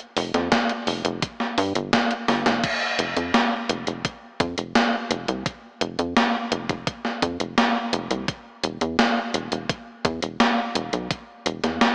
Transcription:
0.17 F1, open hi-hat
0.34 F2, snare, closed hi-hat
0.52 kick, snare, closed hi-hat
0.69 closed hi-hat
0.87 F1, open hi-hat
1.05 F1, closed hi-hat
1.22 kick, closed hi-hat
1.40 snare
1.58 G2, open hi-hat
1.75 G1, closed hi-hat
1.93 kick, snare, closed hi-hat
2.11 closed hi-hat
2.28 G1, snare, open hi-hat
2.46 F1, snare, closed hi-hat
2.64 kick, closed hi-hat, crash
2.99 F1, closed hi-hat
3.17 F2, closed hi-hat
3.34 snare, closed hi-hat
3.69 F1, closed hi-hat
3.87 F1, closed hi-hat
4.05 kick, closed hi-hat
4.40 F2, kick, closed hi-hat
4.58 F1, closed hi-hat
4.75 snare, closed hi-hat
5.11 F1, closed hi-hat
5.28 C2, closed hi-hat
5.46 kick, closed hi-hat
5.81 F1, closed hi-hat
5.99 F2, closed hi-hat
6.17 snare, closed hi-hat
6.52 F1, closed hi-hat
6.69 F1, kick, closed hi-hat
6.87 kick, closed hi-hat
7.05 snare
7.22 F2, kick, closed hi-hat
7.40 F1, closed hi-hat
7.58 snare, closed hi-hat
7.93 F1, closed hi-hat
8.11 C2, closed hi-hat
8.28 kick, closed hi-hat
8.64 E1, closed hi-hat
8.81 E2, closed hi-hat
8.99 snare, closed hi-hat
9.34 E1, closed hi-hat
9.52 E1, closed hi-hat
9.69 kick, closed hi-hat
10.05 E2, kick, closed hi-hat
10.22 E1, closed hi-hat
10.40 snare, closed hi-hat
10.75 E1, closed hi-hat
10.93 B1, closed hi-hat
11.11 kick, closed hi-hat
11.46 E1, closed hi-hat
11.64 E2, snare, closed hi-hat
11.81 snare, closed hi-hat

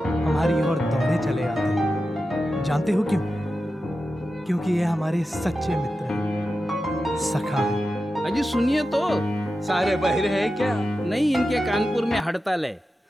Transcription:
0.04 D#1 D#2
0.28 A#3 A#4
0.43 D#3 G3 A#3 C4 C5
0.63 C#4 C#5
0.80 A#1 A#2
1.00 D#4 D#5
1.19 A1 A2
1.42 F4 F5
1.56 G#1 G#2 D#4 D#5
1.77 G4 G5
1.94 D#3 G#3 C4
2.16 F4 F5
2.30 D#1 D#2 D#4 D#5
2.52 C#4 C#5
2.69 D#3 G3 A#3
2.92 A#3 A#4
3.06 G#1 G#2 C4 G#4 C5
3.45 D#3 G#3 C4
3.83 D#1 D#2
4.20 D#3 G#3 C4
4.58 G#1 G#2
4.97 D#3 G#3 C4
5.33 D#1 D#2 F4 F5
5.55 G4 G5
5.70 D#3 G#3 C4 G#4 G#5
6.09 G#2
6.46 D#3 G#3 C4
6.69 C#5 C#6
6.84 D#2 C5 C6
7.05 A#4 A#5
7.21 D#3 G#3 C4
7.44 C5 C6
7.56 G#2 G#4 G#5
7.95 D#3 G#3 C4
8.15 A#4 A#5
8.31 D#2
8.53 C5 C6
8.70 D#3 G#3 C4
8.92 A#4 A#5
9.09 G#2
9.46 D#3 G#3 C4
9.68 G#4 G#5
9.83 D#2 F#4 F#5
10.04 G#4 G#5
10.22 D#3 G#3 C4
10.42 F#4 F#5
10.60 G#2
10.97 D#3 G#3 C4
11.35 D#2 F4 F5
11.56 F#4 F#5
11.73 D#3 G#3 C4 G#4 G#5
12.11 C#2

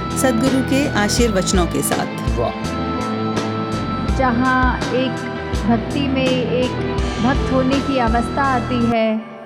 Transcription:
Already playing: E2 B2 E3 G3 B3 E4 G4 E5 B5
0.09 E2 G3, closed hi-hat
0.27 G3 B3 E4, muted distorted electric guitar stroke
0.42 E2 B2 E3 G3, closed hi-hat
0.47 B3 E4 F#5, snare
0.62 G3 B3 E4
0.80 E1 E2 B2 E3 G3 B3, closed hi-hat
0.84 E4
0.99 B2 E3 G3 B3 E4
1.16 A1 A2 E3 G3 A3 A4 E5 G5 C6, kick, closed hi-hat
1.20 C4 E4
1.55 E3 A3 C4 E4 D5, kick, closed hi-hat
1.71 E3 A3
1.89 A2 E3 A3 C4 E4, snare, closed hi-hat
1.93 C5
2.08 A3 C4 E4
2.25 A2 E3 G3 A3, muted overdriven electric guitar stroke, kick, closed hi-hat
2.44 C4 E4, muted distorted electric guitar stroke
2.49 A3
2.61 E2 A2 E3 A3 C4, closed hi-hat
2.66 E5
2.78 E3 A3 C4 E4
2.84 A3
2.99 A2 G3, closed hi-hat
3.16 C4 E4, muted distorted electric guitar stroke
3.20 A3
3.34 A2 E3 G3 A3, snare, closed hi-hat
3.38 C4 E4 E5
3.53 A3 C4 E4
3.69 F#1 A2 E3 A3 C4, snare, closed hi-hat
3.74 C4 E4
3.88 E3 A3 C4 E4
3.93 A3
4.06 E1 E2 B2 E3 G3 B3 E4 G4 E5 B5, kick, closed hi-hat
4.10 E3 G5
4.43 E3 G3 B3 E4, closed hi-hat
4.61 B2 E3, kick
4.78 E2 B2 E3 G3 B3, snare, closed hi-hat
4.83 E4
4.98 G3 B3 E4
5.16 E2 B2 E3 G3, muted overdriven electric guitar stroke, closed hi-hat
5.35 G3 B3 E4, muted distorted electric guitar stroke
5.52 B1 E2 B2 E3 B3, kick, closed hi-hat
5.70 B2 E3 B3 E4
5.74 G3
5.89 E2 G3, closed hi-hat
6.08 G3 B3 E4, muted distorted electric guitar stroke
6.25 E2 B2 E3 G3 B3 E4, snare, closed hi-hat
6.44 G3 B3 E4
6.60 E1 E2 B2 E3 G3 B3 B4, snare, closed hi-hat
6.65 B3 E4
6.79 B2 E3 B3 E4
6.83 G3
6.96 E1 E2 B2 E3 G3 B3 D5, kick, crash
7.01 B3 E4
7.33 B2 E3 B3, kick, open hi-hat
7.69 E1 E2 B2 E3 D4 E5, snare, open hi-hat
8.06 E1 B2 E3 B3, kick, open hi-hat
8.43 B3 E5, open hi-hat
8.80 B3, open hi-hat

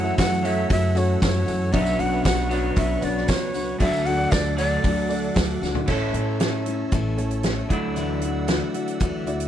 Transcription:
Already playing: F#2 E3 F#3 A3 C#4 E4 F#4 A4 C#5 F#5 E6
0.03 E4 F#4 A4 E5, tambourine
0.18 F#2 E3 A3 C#4 F#4 F#5, kick, snare, open hi-hat, tambourine
0.43 F#3 A3 C#4 E4 F#4 C#5 E5, open hi-hat, tambourine
0.47 E3
0.70 F#2 C#3 E3 A3 C#4 F#4 E5, kick, open hi-hat
0.83 tambourine
0.95 E3 A3 C#4 E4 F#4 A4 C#5, open hi-hat, tambourine
1.20 F#2 E3 A3 C#4 F#4 C#5, kick, snare, open hi-hat, tambourine
1.36 tambourine
1.46 F#2 E3 A3 C#4 F#4, open hi-hat, tambourine
1.61 tambourine
1.72 B1 B2 F#3 B3 C#4 D4 F#4 B4 C#5 E5 C#6, kick, open hi-hat, tambourine
1.86 tambourine
1.99 B1 C#4 D4 F#4 F#5, open hi-hat
2.13 D4 F#4 B4 E5, tambourine
2.24 B1 F#3 C#4 D4 F#4 F#5, kick, snare, open hi-hat, tambourine
2.49 B2 F#3 B3 C#4 D4 F#4 C#5, open hi-hat, tambourine
2.76 B1 B2 F#3 C#4 D4 F#4 E5, kick, open hi-hat
3.01 B1 D4 F#4 B4 C#5 D5, open hi-hat, tambourine
3.06 C#4
3.17 snare
3.28 C#2 F#3 C#4 D4 F#4 C#5, kick, snare, open hi-hat, tambourine
3.41 tambourine
3.53 C#4 D4 F#4, open hi-hat, tambourine
3.68 tambourine
3.79 D2 D3 F#3 A3 D4 F#4 A4 D5 E5 F#5 D6, kick, open hi-hat, tambourine
3.93 tambourine
4.06 A3 D4 F#4 F#5, open hi-hat, tambourine
4.17 D4 F#4 A4 D5, tambourine
4.31 D2 F#3 A3 D4 F#4 D5, kick, snare, open hi-hat, tambourine
4.46 tambourine
4.57 D3 F#3 A3 D4 F#4 D5, open hi-hat, tambourine
4.71 tambourine
4.84 D2 D3 F#3 A3 D4 F#4, kick, open hi-hat, tambourine
4.97 tambourine
5.09 A3 D4 F#4 A4 D5, open hi-hat, tambourine
5.34 D2 F#3 A3 D4 F#4, kick, snare, open hi-hat, tambourine
5.62 D2 A3 D4 F#4, snare, tambourine
5.75 floor tom, tambourine
5.87 A1 A2 E3 A3 C#4 E4 A4 C#5 E5 A5 E6, kick, crash
6.12 A2 A3 C#4 E4 A4, closed hi-hat
6.40 A3 C#4 E4 A4, snare, closed hi-hat
6.66 A3 C#4 E4 A4, closed hi-hat
6.92 A1 A2 E3 A3 C#4 E4 A4, kick, closed hi-hat
7.17 A3 C#4 E4 A4 C#5 E5, closed hi-hat
7.31 closed hi-hat
7.43 A3 C#4 E4 A4, snare, closed hi-hat
7.69 D2 D3 F#3 A3 D4 E4 F#4 D5 E5 F#5, kick, closed hi-hat
7.96 D3 E3 A3 E4 F#4, closed hi-hat
8.21 A3 E4 F#4, closed hi-hat
8.48 E3 A3 E4 F#4, snare, closed hi-hat
8.74 A3 E4 F#4, closed hi-hat
8.88 closed hi-hat
9.00 D2 D3 E3 A3 E4 F#4, kick, closed hi-hat
9.26 A3 E4 F#4 D5 E5, closed hi-hat
9.40 closed hi-hat

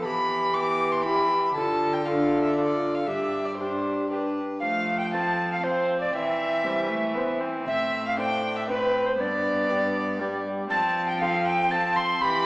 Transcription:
Already playing: B3
0.03 E3 G4 B5
0.53 B3 G4 D6
0.92 C6
1.03 E4 G4 B5
1.55 D3 F4 A4 A5
1.93 G5
2.05 A3 D4 F4 A4 F5
2.42 E5
2.56 A3 D4 F4 A4 D5
2.95 F5
3.07 G2 D4 G4 E5
3.45 D5
3.57 D4 G4 C5
4.09 D4 G4 B4
4.60 F3 A3 F5
4.99 G5
5.12 A3 C4 F4 C5 A5
5.51 F5
5.63 A3 C4 F4 C5
6.00 D5
6.13 E3 C4 E5
6.64 G3 C4 C5
6.89 A3
7.14 B3 C4 C5
7.41 C4
7.67 A2 E5
8.06 F5
8.17 A3 C4 D4 C5 G5
8.56 E5
8.68 A3 C4 A4 B4
9.06 C5
9.17 G2 B3 D5
9.69 B3 D4 G4
10.19 G3 B3 D4 G4
10.70 F3 C4 A5
11.08 G5
11.20 C4 F4 A4 F5
11.45 G5
11.71 C4 F4 A4 A5
11.96 C6
12.21 E3 G4 B5

